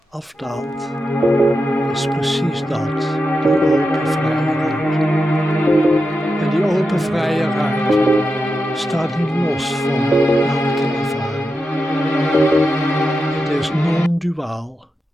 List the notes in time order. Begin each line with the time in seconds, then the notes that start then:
0.40 C#3 A#3 G#4
1.23 F4 G#4 A#4 C#5
1.39 F4 G#4 A#4 C#5
2.62 D#3 C#4 G4
3.45 D#4 G4 A#4 C#5
3.62 D#4 G4 A#4 C#5
4.84 G#3 F4
5.67 D#4 F4 G#4 C5
5.84 D#4 F4 G#4 C5
7.07 C3 G4
7.89 D#4 G4 G#4 C5
8.07 D#4 G4 G#4 C5
9.28 C#3 A#3 G#4
10.12 F4 G#4 A#4 C#5
10.29 F4 G#4 A#4 C#5
11.51 D#3 C#4 G4
12.34 D#4 G4 A#4 C#5
12.52 D#4 G4 A#4 C#5
13.73 D#3 G#3 F4